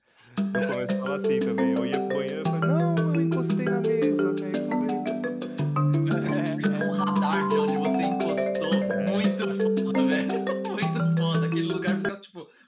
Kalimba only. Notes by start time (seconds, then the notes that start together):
0.38 G3
0.55 B4
0.89 G3
1.24 A4
1.41 C4
1.59 C5
1.76 D5
1.94 G4
2.11 C5
2.45 E3
2.63 G4
2.98 E3
3.32 F#4
3.50 G3
3.67 G4
3.84 A4
4.02 D4
4.19 G4
4.54 B3
4.72 D5
5.07 B3
5.42 C5
5.59 D3
5.77 D4
5.94 E4
6.11 A3
6.29 D4
6.64 G3
6.81 B4
7.16 G3
7.51 A4
7.69 C4
7.86 C5
8.03 D5
8.20 G4
8.38 C5
8.72 G3
8.90 B4
9.24 G3
9.60 A4
9.77 C4
9.94 C5
10.12 D5
10.29 G4
10.47 C5
10.82 E3
11.34 E3
11.70 F#4
11.87 G3
12.04 G4